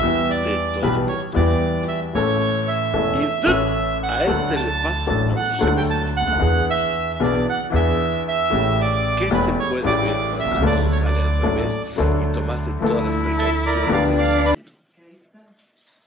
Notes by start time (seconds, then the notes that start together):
Already playing: E5
0.00 E2 E3 G3 B3
0.04 G4
0.31 D5
0.82 B1 B2 E3 G3 B3 G4 B4
1.09 C#5
1.34 E2 E3 G3 B3 G4 D5
1.88 E5
2.13 A1 A2 E3 A3 C#4 A4 C#5
2.68 E5
2.93 E1 E2 E3 A3 C#4 A4
3.21 E5
3.44 A1 A2 E3 A3 C#4
3.48 A4
4.03 F#5
4.25 D2 D3 F#3 A3 D4
4.29 A4
4.56 A5
5.07 A1 A2 F#3 A3 D4 A4 A5
5.36 F#5
5.59 D2 D3 F#3 A3 D4 A4
5.77 G5
5.90 A5
6.17 F#5
6.21 C#2
6.28 D2
6.33 D#2
6.39 E2 E3 B3 D4 G#4
6.70 E5
7.15 E5
7.20 B1 B2 E3 B3 D4 G#4 D5
7.49 F#5
7.70 E2 E3 B3 D4 G#4
7.76 E5
8.28 E5
8.50 A1 A2 C#3 E3 A3 G4
8.81 D5
9.31 E1 E2 E3 A3 C#4 G4 B4
9.59 C#5
9.82 A1 A2 C#3 E3 A3 D5
9.86 G4
10.40 E5
10.44 B1
10.51 C2
10.57 C#2 F#3
10.62 D2 D3 A3 D4 A4
10.67 D5
10.92 C#5
11.06 D5
11.43 A1 A2 F#3 A3 D4 A4
11.96 D2 D3 F#3 A3 D4
12.00 A4
12.80 D2 D3 F3 A3 D4 E4 A4
13.38 A4 E5
13.66 A#4 D5
13.87 D2 D3 F3 B3 D4
13.91 G4 D5 F5
14.18 D5 F5
14.45 B4 D5